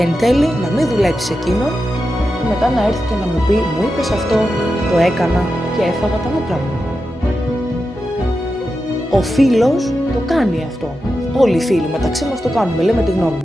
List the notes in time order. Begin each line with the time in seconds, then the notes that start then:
Already playing: B1 B2 F#3 B3 D#4 F#4 B4 D#5 F#5
0.06 C#6
0.22 D#6
0.30 taiko
0.38 E6
0.54 D#5 F#6, taiko mid
0.78 taiko mid
1.01 C#5, taiko
1.49 B4 D#6, taiko
1.96 F#5 C#6
2.20 taiko
2.44 B5, taiko mid
2.68 taiko mid
2.91 D#5, taiko
3.38 E1 E2 G#3 B3 E4 G#4 B4 E5 B5, taiko
3.85 C#5 C#6
4.01 D#6
4.09 taiko
4.16 E6
4.33 B4 F#6, taiko mid
4.57 taiko mid
4.80 E6, taiko
5.27 G#5 B5, taiko
6.02 taiko
6.27 taiko mid
6.51 taiko mid
6.75 taiko
7.21 B1 B2 B3 D#4 F#4 B4 D#5, taiko
7.46 B1 B2 B3 F#4 B4, taiko mid
7.69 B1 B2 B3 B4 D#5, taiko mid
7.94 B1 B2 B3 F#4 G#4 B4 G#5
8.18 B1 B2 B3 D#4 F#4 F#5, taiko
8.42 B1 B2 B3 F#4 B4
8.64 B1 B2 B3 D#4 B4 D#5, taiko mid
8.68 B1 D#5
8.83 D#4 D#5
8.90 B1 B2 B3 F#4 B4
9.00 E4 E5
9.11 B1 B2 B3 D#4 F#4
9.15 B1 D#5, taiko
9.35 B1 B2 B3 F#4 B4, taiko mid
9.40 B1
9.59 B1 B2 B3 B4 C#5 D#5, taiko mid
9.63 C#4
9.84 B1 B2 B3 F#4 B4
10.07 B1 B2 B3 D#4 F#4 B4, taiko
10.31 B1 B2 B3 F#4 B4
10.56 B1 B2 B3 B4 D#5, taiko mid
10.79 B1 B2 B3 F#4 B4
11.03 E1 E2 B3 G#4 B4 E5, taiko
11.27 E1 E2 B3 E4 B4, taiko mid
11.51 E1 E2 B3 G#4 E5, taiko mid
11.74 E1 E2 B3 E4 G#4 B4 G#5
11.97 E1 E2 B3 F#4 G#4 F#5, taiko
12.21 E1 E2 B3 E4 B4
12.46 E1 E2 B3 E4 G#4 E5, taiko mid
12.62 E4 E5
12.70 E1 E2 B3 E4 B4
12.78 F#4 F#5
12.93 E1 E2 B3 E4 G#4 E5, taiko
13.16 E1 E2 B3 E4 B4, taiko mid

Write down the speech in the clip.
εν τέλει να μην δουλέψει εκείνον και μετά να έρθει και να μου πει «Μου είπες αυτό, το έκανα και έφαγα τα μούτρα μου». Ο φίλος το κάνει αυτό. Όλοι οι φίλοι μεταξύ μας το κάνουμε, λέμε τη γνώμη